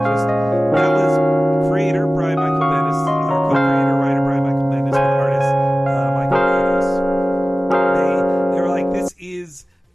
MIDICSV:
0, 0, Header, 1, 2, 480
1, 0, Start_track
1, 0, Key_signature, -5, "major"
1, 0, Tempo, 930233
1, 385, Time_signature, 6, 3, 24, 8
1, 4688, End_track
2, 0, Start_track
2, 0, Title_t, "Tine electric piano"
2, 0, Program_c, 0, 4
2, 0, Control_c, 0, 64, 127
2, 0, Note_on_c, 0, 72, 61
2, 0, Note_on_c, 0, 77, 55
2, 0, Note_on_c, 0, 80, 72
2, 0, Note_on_c, 0, 85, 64
2, 26, Note_off_c, 0, 77, 0
2, 26, Note_on_c, 0, 77, 78
2, 30, Note_on_c, 0, 68, 63
2, 140, Note_off_c, 0, 77, 0
2, 142, Note_off_c, 0, 68, 0
2, 147, Note_on_c, 0, 75, 71
2, 260, Note_off_c, 0, 75, 0
2, 269, Note_on_c, 0, 73, 59
2, 272, Note_on_c, 0, 65, 48
2, 371, Note_on_c, 0, 51, 93
2, 380, Note_on_c, 0, 61, 91
2, 388, Note_on_c, 0, 66, 90
2, 392, Note_off_c, 0, 80, 0
2, 392, Control_c, 0, 64, 0
2, 393, Note_off_c, 0, 72, 0
2, 395, Note_off_c, 0, 85, 0
2, 396, Note_on_c, 0, 77, 106
2, 469, Control_c, 0, 64, 127
2, 495, Note_off_c, 0, 73, 0
2, 497, Note_off_c, 0, 65, 0
2, 885, Note_off_c, 0, 51, 0
2, 889, Note_off_c, 0, 61, 0
2, 893, Note_off_c, 0, 66, 0
2, 897, Note_off_c, 0, 77, 0
2, 1224, Note_on_c, 0, 87, 63
2, 1227, Note_on_c, 0, 78, 54
2, 1339, Note_off_c, 0, 87, 0
2, 1340, Note_off_c, 0, 78, 0
2, 1348, Note_on_c, 0, 85, 78
2, 1351, Note_on_c, 0, 77, 65
2, 1575, Note_off_c, 0, 85, 0
2, 1576, Note_off_c, 0, 77, 0
2, 1585, Note_on_c, 0, 84, 71
2, 1589, Note_on_c, 0, 75, 62
2, 1699, Note_off_c, 0, 84, 0
2, 1701, Note_off_c, 0, 75, 0
2, 1707, Note_on_c, 0, 82, 60
2, 1709, Note_on_c, 0, 73, 52
2, 1812, Note_on_c, 0, 49, 96
2, 1822, Note_on_c, 0, 61, 85
2, 1830, Note_on_c, 0, 72, 91
2, 1831, Control_c, 0, 64, 0
2, 1838, Note_on_c, 0, 77, 106
2, 1918, Control_c, 0, 64, 127
2, 1934, Note_off_c, 0, 82, 0
2, 1935, Note_off_c, 0, 73, 0
2, 2325, Note_off_c, 0, 49, 0
2, 2330, Note_off_c, 0, 61, 0
2, 2334, Note_off_c, 0, 72, 0
2, 2338, Note_off_c, 0, 77, 0
2, 2535, Note_on_c, 0, 49, 76
2, 2542, Note_on_c, 0, 61, 75
2, 2552, Note_on_c, 0, 72, 76
2, 2561, Note_on_c, 0, 80, 85
2, 2783, Note_off_c, 0, 80, 0
2, 2789, Note_on_c, 0, 80, 73
2, 3010, Note_off_c, 0, 80, 0
2, 3025, Note_on_c, 0, 77, 70
2, 3047, Note_off_c, 0, 49, 0
2, 3050, Note_off_c, 0, 61, 0
2, 3055, Note_off_c, 0, 72, 0
2, 3248, Note_off_c, 0, 77, 0
2, 3253, Note_on_c, 0, 54, 89
2, 3257, Note_on_c, 0, 61, 86
2, 3263, Note_on_c, 0, 68, 89
2, 3267, Note_on_c, 0, 70, 85
2, 3272, Control_c, 0, 64, 0
2, 3274, Note_on_c, 0, 72, 86
2, 3278, Note_on_c, 0, 77, 99
2, 3351, Control_c, 0, 64, 127
2, 3766, Note_off_c, 0, 54, 0
2, 3768, Note_off_c, 0, 61, 0
2, 3771, Note_off_c, 0, 68, 0
2, 3773, Note_off_c, 0, 70, 0
2, 3776, Note_off_c, 0, 72, 0
2, 3778, Note_off_c, 0, 77, 0
2, 3971, Note_on_c, 0, 54, 81
2, 3974, Note_on_c, 0, 61, 76
2, 3980, Note_on_c, 0, 68, 75
2, 3985, Note_on_c, 0, 70, 73
2, 3990, Note_on_c, 0, 72, 71
2, 3996, Note_on_c, 0, 77, 87
2, 4485, Note_off_c, 0, 54, 0
2, 4486, Note_off_c, 0, 61, 0
2, 4489, Note_off_c, 0, 68, 0
2, 4492, Note_off_c, 0, 70, 0
2, 4494, Note_off_c, 0, 72, 0
2, 4497, Note_off_c, 0, 77, 0
2, 4688, End_track
0, 0, End_of_file